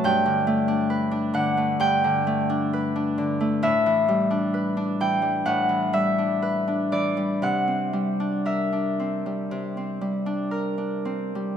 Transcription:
harp
Already playing: A3 B4 D5 A5
0.04 G2 G5
0.26 D3
0.47 A3
0.68 D4
0.90 B4
1.11 D4
1.34 D3 F#5
1.57 A3
1.80 G2 G5
2.04 D3
2.27 A3
2.50 D4
2.73 B4
2.96 D4
3.18 D3
3.40 A3
3.62 A2 E5
3.86 E3
4.08 G3
4.30 D4
4.54 B4
4.77 D4
5.00 E3 G5
5.22 G3
5.46 A2 F#5
5.69 E3
5.93 G3 E5
6.18 D4
6.42 B4
6.67 D4
6.92 E3 D5
7.17 G3
7.42 C3 F#5
7.68 C4
7.93 G3
8.20 D4
8.46 A#4 E5
8.73 D4
9.00 C4
9.26 G3
9.51 C3
9.77 C4
10.01 G3
10.26 D4
10.51 A#4
10.78 D4
11.05 C4
11.35 G3

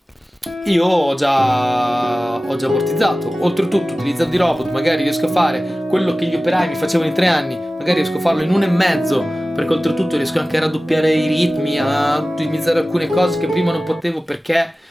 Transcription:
steel-string acoustic guitar
0.46 E4
1.37 A2 E3 C#4 F#4
2.03 F#4
2.43 C#4
2.69 E3 G#4
3.09 C#4
3.34 F#4
3.72 E4
3.98 B2 F#4
4.38 D#4
4.65 D#4
5.30 F#3
5.69 D#4
5.95 B3
6.34 F#4
6.53 D#4
6.59 F#2 E4
6.99 C#4
7.26 E4
7.90 F#3 F#4
8.31 A3
8.56 E4
8.94 D#4
9.14 D#4
9.20 G#2 E3 B3 E4
9.61 B3
9.86 B3
10.25 E3
10.50 E3
10.90 D#4
11.17 B3
11.57 G#4
11.80 A2 E3 C#4 E4
12.22 C#4
12.46 E4
13.10 E3 G#4
13.49 A4
13.77 E4

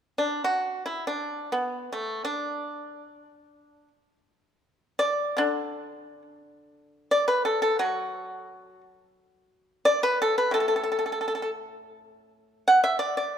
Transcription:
pipa
0.18 D4
0.44 F#4
0.86 E4
1.07 D4
1.52 B3
1.92 A3
2.25 D4
4.99 D5
5.37 D3 D4
7.11 D5
7.28 B4
7.45 A4
7.62 A4
7.79 F#3 F#4
9.85 D5
10.03 B4
10.22 A4
10.38 B4
10.51 A2 A4
10.60 A4
10.68 A4
10.76 A4
10.83 A4
10.92 A4
10.99 A4
11.06 A4
11.12 A4
11.21 A4
11.28 A4
11.35 A4
11.42 A4
12.68 F#5
12.84 E5
12.99 D5
13.17 D5

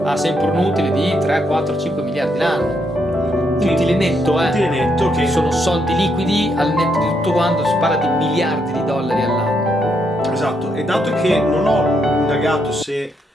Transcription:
grand piano
Already playing: G2 D3 G3 B3 G4 B4 C5 E5 G5 A5
0.00 D3 F#4 D5
0.19 A4 F#5
0.37 G2 B4 G5
0.55 A4 F#5
0.73 G3 G4 E5
0.92 F#4 D5
1.11 D3 G4 E5
1.49 B3 G4 D5
1.87 G3
2.22 D3 D4 B4
2.41 F#4 D5
2.59 A1 E4 C5
2.96 E2 F#4 D5
3.14 G4 E5
3.32 C3 F#4 D5
3.68 E3 A4 E5
4.07 C4
4.25 B4 G5
4.42 C3 A4 F#5
4.62 C5 A5
4.79 E2 B4 G#5
4.99 C5 A5
5.16 B2 A4 F#5
5.35 B4 G#5
5.52 E3 A4 F#5
5.87 B2 B4 G#5
6.25 D4
6.58 E3 C5 A5
6.77 E5 C6
6.95 A2 D5 B5
7.30 E3 C5 A5
7.47 D5 B5
7.65 G3 C5 A5
7.85 B4 G5
8.01 C4 A4 F#5
8.41 G3
8.74 E3 G4 E5
9.11 A2 C5 A5
9.29 D5 B5
9.47 G3 C5 A5
9.66 B4 G5
9.82 E3 A4 F#5
10.19 C4 G4 E5
10.58 G3
10.94 E3 E4 C5
11.13 G4 E5
11.29 D2 F#4 D5
11.66 A2 A4 F#5
11.86 G4 E5
12.03 D3 A4 F#5
12.42 A3

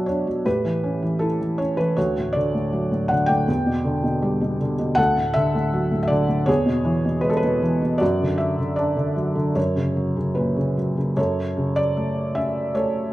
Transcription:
felt piano
Already playing: B2 F#3 D4 F#4 C#5 D5 E5
0.06 D4 C#5
0.27 F#3
0.45 A2 G4 B4
0.65 E3
0.83 C#4
1.02 E3
1.19 E4 A4
1.41 E3
1.58 C#4 C#5
1.77 E3 B4
1.97 D2 F#4 C#5
2.18 A2
2.33 D3 D5
2.54 A2
2.73 F#3
2.92 A2
3.08 D3 F#5
3.26 A2 D5 G5
3.48 E2
3.66 B2
3.84 D3
4.03 B2
4.22 G3
4.41 B2
4.61 D3
4.79 B2
4.95 D2 A4 F#5
5.17 A2
5.34 D3 E5
5.55 A2
5.73 F#3
5.92 A2
6.03 E5
6.08 D3 D5
6.29 A2
6.46 E2 G#4 C#5
6.66 B2
6.85 E3
7.05 B2
7.21 G#3 B4
7.29 A4
7.37 B4
7.43 B2
7.62 E3
7.82 B2
7.98 F#2 F#4 D5
8.22 D3
8.38 F#3 E5
8.58 D3
8.76 D4 D5
8.97 D3
9.16 F#3
9.35 D3
9.55 F#2 A#4 C#5
9.76 C#3
9.96 F#3
10.17 C#3
10.35 A#2 B4
10.57 C#3
10.77 F#3
10.97 C#3
11.17 F#2 A4 C#5
11.57 C#3
11.76 D5
11.97 A3
12.35 C#4 E5
12.75 A3 A4 C#5

